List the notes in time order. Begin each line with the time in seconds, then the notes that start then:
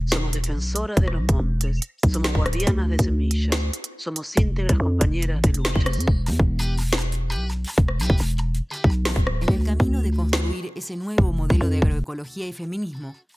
Already playing: E1
0.12 snare, closed hi-hat
0.33 closed hi-hat
0.44 closed hi-hat
0.54 B1
0.76 closed hi-hat
0.97 E1, kick, closed hi-hat
1.08 cross-stick
1.18 B1
1.29 E1, kick, closed hi-hat
1.39 E1
1.61 closed hi-hat
1.82 closed hi-hat
2.03 B1, kick, closed hi-hat
2.14 closed hi-hat
2.24 snare
2.35 D1, kick
2.46 cross-stick, closed hi-hat
2.53 closed hi-hat
2.60 closed hi-hat
2.67 D2, kick, closed hi-hat
2.99 D2, kick, closed hi-hat
3.31 closed hi-hat
3.52 snare, closed hi-hat
3.73 closed hi-hat
3.84 closed hi-hat
4.16 closed hi-hat
4.37 F1, kick, closed hi-hat
4.69 C2, kick, closed hi-hat
4.80 F2
5.01 F1, kick, closed hi-hat
5.22 closed hi-hat
5.33 A1
5.44 F1, kick, closed hi-hat
5.54 closed hi-hat
5.65 snare
5.76 F1, kick
5.86 cross-stick, closed hi-hat
5.93 F2, closed hi-hat
6.00 closed hi-hat
6.08 E1, kick
6.29 E2
6.39 E1, kick
6.93 snare
7.35 B1
7.78 E1, kick
7.88 cross-stick
7.99 B1
8.10 E1, kick
8.20 E1
8.84 B1, kick
9.05 snare
9.16 D1, kick
9.27 cross-stick
9.48 D2, kick
9.80 D2, kick
10.33 snare
11.18 F1, kick
11.50 C2, kick
11.61 F2
11.82 F1, kick